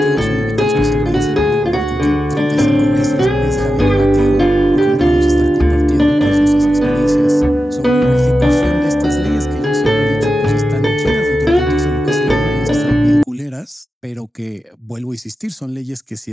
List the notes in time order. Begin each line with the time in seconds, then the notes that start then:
Already playing: D2 D3 C4 G#4
0.16 A1 A2 A4
0.58 G#4
0.75 A1 D3
1.06 F4
1.14 F#4
1.36 D2 G#4
1.66 F4
1.73 F#4
1.99 D3
2.37 D4
2.58 A1 A2 C4
2.98 F#3
3.18 B1 E2 G#4
3.56 A1 F#2
3.78 G1 G2 D3 B3 D4 G4
4.18 B3
4.39 D3 F4
4.78 G4
4.99 D2 D3 F4
5.60 D2 D3
6.00 D4
6.21 G1 G2 D4
6.62 B3
6.81 D3 B3
7.41 D2 D3
7.84 B3
8.02 C2 F2
8.41 E2 D4
8.63 D2 C4
9.04 F#4
9.24 D3
9.64 G#4
9.84 A1 A2 A4
10.23 G#4
10.44 A1 D3
10.84 A4
11.05 D2 A4
11.47 F#4
11.66 D3
12.08 G#4
12.27 A1 A2 A4
12.69 D4
12.87 A#1 D3